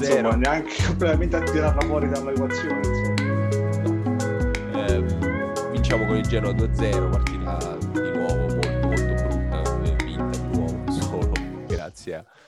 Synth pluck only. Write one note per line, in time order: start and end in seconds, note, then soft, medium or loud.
0.00 0.10 B3 medium
0.11 0.23 G#4 medium
0.31 0.44 B3 medium
0.65 0.78 D#4 medium
0.79 0.98 D#4 medium
1.13 1.32 C#4 medium
1.47 1.67 G#4 medium
1.82 2.01 E4 medium
2.02 2.15 B3 medium
2.36 2.49 B3 medium
2.70 2.83 C#4 loud
2.84 2.95 F#4 medium
3.18 3.37 C#4 medium
3.52 3.71 G#4 medium
3.86 4.05 E4 medium
4.06 4.19 B3 medium
4.40 4.54 B3 medium
4.74 4.87 C#4 loud
4.88 5.00 F#4 medium
5.22 5.41 C#4 medium
5.56 5.76 G#4 medium
5.90 6.10 E4 medium
6.11 6.24 B3 medium
6.45 6.58 B3 medium
6.79 6.91 C#4 loud
6.93 7.04 F#4 medium
7.27 7.46 C#4 medium
7.61 7.80 G#4 medium
7.95 8.14 D#4 medium
8.15 8.28 B3 medium
8.49 8.62 B3 medium
8.83 8.96 C#4 loud
8.97 9.09 F#4 medium
9.31 9.50 C#4 medium
9.65 9.85 G#4 medium
9.99 10.19 D#4 medium
10.19 10.33 B3 medium
10.54 10.67 B3 medium
10.88 11.00 C#4 loud
11.02 11.20 D#4 medium
11.22 11.35 G#4 medium
11.36 11.47 C#4 medium
11.70 11.79 G#4 loud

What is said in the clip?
Insomma, neanche completamente a tirarla fuori dall'equazione, insomma. No. Ehm, vinciamo con il Genoa 2-0, partita di nuovo molto molto brutta, eh, vinta di nuovo solo grazie a,